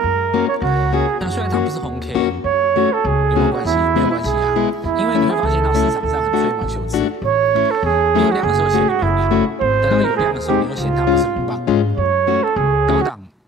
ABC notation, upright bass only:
X:1
M:2/4
L:1/8
Q:1/4=101
K:F#
V:1 name="Upright bass" clef=bass
F,,2 C,,2 | F,,2 D,, E,, | [K:F#m] F,,2 C,,2 | E,,2 B,,,2 |
E,,2 C,,2 | D,,2 A,,,2 | A,,,2 E,,2 | F,,,2 F,,,2 |
G,,,2 ^D,,2 | C,,2 B,, G,, | F,,2 C,,2 |]